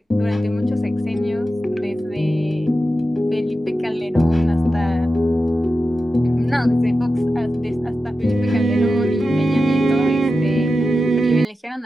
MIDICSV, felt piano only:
0, 0, Header, 1, 2, 480
1, 0, Start_track
1, 0, Key_signature, 5, "minor"
1, 0, Tempo, 1022147
1, 48, Time_signature, 4, 2, 24, 8
1, 1008, Tempo, 1000000
1, 2928, Tempo, 1043478
1, 4368, Tempo, 1010101
1, 5400, End_track
2, 0, Start_track
2, 0, Title_t, "Felt piano"
2, 0, Program_c, 0, 0
2, 48, Note_on_c, 0, 44, 38
2, 135, Control_c, 0, 64, 127
2, 292, Note_on_c, 0, 59, 30
2, 534, Note_on_c, 0, 68, 33
2, 674, Note_off_c, 0, 59, 0
2, 770, Note_on_c, 0, 66, 28
2, 914, Note_off_c, 0, 68, 0
2, 989, Note_off_c, 0, 44, 0
2, 1015, Note_on_c, 0, 51, 33
2, 1154, Note_off_c, 0, 66, 0
2, 1257, Note_on_c, 0, 59, 35
2, 1397, Note_off_c, 0, 51, 0
2, 1492, Note_on_c, 0, 68, 38
2, 1635, Note_off_c, 0, 59, 0
2, 1734, Note_on_c, 0, 66, 36
2, 1872, Note_off_c, 0, 68, 0
2, 1970, Note_off_c, 0, 66, 0
2, 1971, Note_on_c, 0, 40, 53
2, 1976, Control_c, 0, 64, 0
2, 2041, Control_c, 0, 64, 127
2, 2211, Note_on_c, 0, 59, 39
2, 2448, Note_on_c, 0, 68, 41
2, 2592, Note_off_c, 0, 59, 0
2, 2684, Note_on_c, 0, 66, 37
2, 2831, Note_off_c, 0, 68, 0
2, 2910, Note_off_c, 0, 40, 0
2, 2925, Note_on_c, 0, 47, 36
2, 3067, Note_off_c, 0, 66, 0
2, 3158, Note_on_c, 0, 59, 35
2, 3304, Note_off_c, 0, 47, 0
2, 3398, Note_on_c, 0, 68, 32
2, 3546, Note_off_c, 0, 59, 0
2, 3642, Note_on_c, 0, 66, 26
2, 3794, Note_off_c, 0, 68, 0
2, 3888, Note_on_c, 0, 44, 42
2, 3890, Note_off_c, 0, 66, 0
2, 3900, Control_c, 0, 64, 0
2, 3988, Control_c, 0, 64, 127
2, 4017, Note_on_c, 0, 59, 28
2, 4131, Note_on_c, 0, 68, 32
2, 4205, Note_off_c, 0, 59, 0
2, 4257, Note_on_c, 0, 66, 29
2, 4320, Note_off_c, 0, 68, 0
2, 4371, Note_on_c, 0, 51, 30
2, 4444, Note_off_c, 0, 66, 0
2, 4493, Note_on_c, 0, 59, 28
2, 4562, Note_off_c, 0, 51, 0
2, 4612, Note_on_c, 0, 68, 31
2, 4683, Note_off_c, 0, 59, 0
2, 4736, Note_on_c, 0, 66, 30
2, 4802, Note_off_c, 0, 68, 0
2, 4827, Note_off_c, 0, 44, 0
2, 4857, Note_on_c, 0, 51, 32
2, 4925, Note_off_c, 0, 66, 0
2, 4974, Note_on_c, 0, 59, 30
2, 5045, Note_off_c, 0, 51, 0
2, 5094, Note_on_c, 0, 68, 30
2, 5164, Note_off_c, 0, 59, 0
2, 5212, Note_on_c, 0, 66, 32
2, 5283, Note_off_c, 0, 68, 0
2, 5329, Note_on_c, 0, 51, 31
2, 5400, Note_off_c, 0, 51, 0
2, 5400, Note_off_c, 0, 66, 0
2, 5400, End_track
0, 0, End_of_file